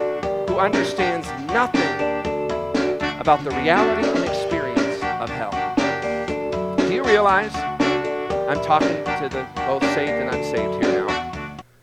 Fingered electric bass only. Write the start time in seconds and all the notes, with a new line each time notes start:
Already playing: G#1
0.23 G1
0.48 A#1
0.99 A1
1.24 G1
1.62 G1
1.75 F#1
2.00 D#2
2.25 D2
2.50 E2
3.01 D2
3.39 D3
3.51 E2
3.64 D2
3.89 E2
4.01 G#1
4.27 G1
4.51 A#1
5.03 A1
5.27 G1
5.65 G1
5.78 F#1
6.03 D#2
6.28 D2
6.53 F#2
7.05 E2
7.29 D2
7.67 D2
7.79 C#2
8.04 G#1
8.30 G1
8.55 A#1
9.06 A1
9.31 G1
9.69 G1
9.82 F#1
10.07 D#2
10.32 D2
10.57 F#2
11.09 E2
11.33 D2